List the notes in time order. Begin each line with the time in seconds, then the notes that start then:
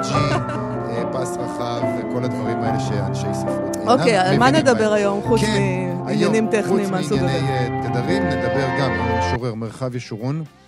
Already playing: F2 G3 F4 A#4 D5 E5 F5 A#5 E6 F6
0.13 B1 B2 D5 D6
0.34 B2
0.55 G#3
0.76 F4
0.97 F3 D4 G#4 D5
1.19 F4
1.39 D4 D5
1.59 F4
1.81 B2 F3 D4 E4 G#4 E5
2.02 G#3
2.25 B2
2.45 G#3 F4 F5
2.65 C2 C3 G4 G5
2.86 G2
3.07 G3
3.27 E4
3.47 E3 C4 D4 G4 C5 D5
3.68 E4
3.90 C5
4.10 E4 E5
4.32 D2 D3 F3 F4 A#4 F5
4.56 D3
4.79 A#3
5.03 F4
5.24 C2 C3 A4 A5
5.51 C3
5.74 C4
5.99 F4
6.22 F3 F4 C5 F5
6.46 F4
6.68 F5
6.93 F4
7.14 C2 C3 E4 G4 C5 G5
7.38 G2
7.48 C3
7.54 C3
7.61 C3 C4
7.71 C3
7.78 C3
7.83 C3 D3 F4 G4 F5
7.93 C3
8.06 F2 F3 A4 C5 A5
8.53 C4 A#4 F5 A#5
8.97 F3 A4 C5 D5 F5 A5